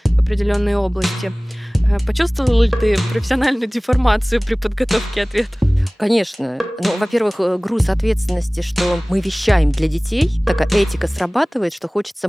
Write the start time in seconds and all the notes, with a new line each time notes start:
0.06 A#1, kick, closed hi-hat
0.54 closed hi-hat
1.02 A#2, snare, closed hi-hat
1.51 closed hi-hat
1.75 A#1, kick, closed hi-hat
1.99 closed hi-hat
2.47 A#1, kick, closed hi-hat
2.73 cross-stick
2.96 A#2, snare, closed hi-hat
3.20 A#1
3.44 closed hi-hat
3.93 F#1, kick, closed hi-hat
4.42 closed hi-hat
4.89 snare, closed hi-hat
5.38 closed hi-hat
5.62 F#2, kick
5.87 closed hi-hat
6.34 closed hi-hat
6.60 cross-stick
6.83 snare, closed hi-hat
7.31 closed hi-hat
7.80 A1, kick, closed hi-hat
8.29 closed hi-hat
8.76 snare, closed hi-hat
9.25 closed hi-hat
9.49 G#1, kick, closed hi-hat
9.74 closed hi-hat
10.21 A1, kick, closed hi-hat
10.47 cross-stick
10.70 snare, closed hi-hat
10.94 C#2
11.18 closed hi-hat